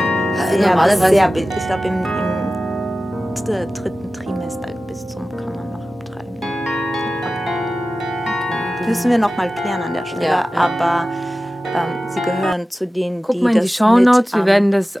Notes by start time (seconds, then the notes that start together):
Already playing: F#3 D#4 A#5
0.96 D#3
1.50 F#5
2.04 G#3 D#4 D#5
3.13 A#3
4.26 C4
5.33 A#3
6.42 C#4 G#5
6.66 A#5
6.94 G#5
7.23 F#5
7.46 F4 F5
8.00 F#5
8.26 A#5
8.51 F4 G#5
9.28 F#5
9.57 F4 F5
10.62 C#4 F#5
11.65 F#4 A#4 F#5
12.17 F5
12.43 D#5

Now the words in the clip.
Sehr, Normalerweise- sehr, ich glaube, im, im dr- dritten Trimester bis zum kann man noch abtreiben in, in Holland. Okay. Müssen wir noch mal klären an der Stelle. Ja, ja. Aber ähm, sie gehören zu denen, Guck die mal in die Shownotes, wir werden das äh,